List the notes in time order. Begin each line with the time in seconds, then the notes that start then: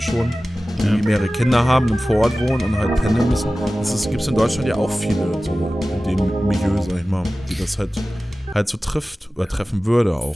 Already playing: E5
0.08 E2, kick, snare, hi-hat pedal, ride
0.32 ride
0.43 F2, kick, ride
0.56 snare
0.67 snare
0.79 G#2, kick, snare, hi-hat pedal, ride
1.03 A#4, ride
1.15 F2 G#4, kick, ride
1.38 F2 C5
1.51 D#2, kick, snare, hi-hat pedal, ride
1.56 A#4
1.76 G#4
1.87 C2, kick, ride
1.92 G4
2.12 A#4
2.23 D2 D5, kick, snare, hi-hat pedal, ride
2.38 G5
2.47 D#5, ride
2.59 D#2, kick, ride
2.83 A#3 E4 G4
2.94 E2, hi-hat pedal
3.07 G4, snare
3.19 C4 D#4 G#4, snare
3.30 F2, kick, crash
3.55 G#3 C4 D#4, snare
3.66 G#2, kick, snare, hi-hat pedal, ride
3.85 D4
3.90 D#4, ride
4.02 D#2 D#3 G#3 C4, kick, ride
4.25 D#2
4.38 F2 C4, kick, snare, hi-hat pedal, ride
4.62 C4, ride
4.74 G#2 G#3 C4 D#4, kick, ride
4.98 D#3 G#3 C4
5.09 F2, kick, snare, hi-hat pedal, ride
5.33 F2 D#4, ride
5.45 D#2 G#3 C4 F4, kick, ride
5.78 D2 E4 F4, kick, snare, hi-hat pedal, ride
5.82 G#3 C4
6.17 C2 C4 D#4 G#4, kick, ride
6.53 D#2, kick, snare, hi-hat pedal, ride
6.77 ride
6.89 F2, kick, ride
7.24 C2, kick, snare, hi-hat pedal, ride
7.49 ride
7.61 G#1, kick, ride
7.96 A#1, kick, snare, hi-hat pedal, ride
8.20 ride
8.32 C2, kick, ride
8.47 G4